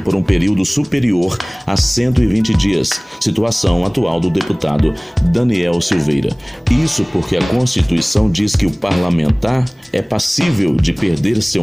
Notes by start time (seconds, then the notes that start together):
0.10 shaker
0.28 kick
0.47 shaker
0.66 shaker
0.84 shaker
1.22 shaker
1.40 finger snap, shaker
1.60 shaker
1.79 kick
1.97 shaker
2.16 kick, shaker
2.35 shaker
2.54 kick, shaker
2.73 shaker
2.92 finger snap, shaker
3.11 shaker
3.47 shaker
3.67 kick, shaker
3.85 shaker
4.22 shaker
4.41 finger snap, shaker
4.60 shaker
4.79 kick
4.97 shaker
5.17 kick, shaker
5.36 shaker
5.54 shaker
5.73 shaker
5.92 finger snap, shaker
6.10 shaker
6.29 shaker
6.47 shaker
6.66 kick, crash, shaker
6.85 shaker
7.22 shaker
7.41 snare, shaker
7.60 shaker
7.78 kick, shaker
7.97 snare, shaker
8.16 kick, shaker
8.35 shaker
8.54 kick, shaker
8.73 shaker
8.91 snare, shaker
9.10 shaker
9.29 kick
9.47 shaker
9.66 shaker
9.84 shaker
10.22 shaker
10.41 snare, shaker
10.60 shaker
10.78 kick, shaker
10.98 snare, shaker
11.16 shaker
11.35 shaker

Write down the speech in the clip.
por um período superior a 120 dias, situação atual do deputado Daniel Silveira. Isso porque a Constituição diz que o parlamentar é passível de perder seu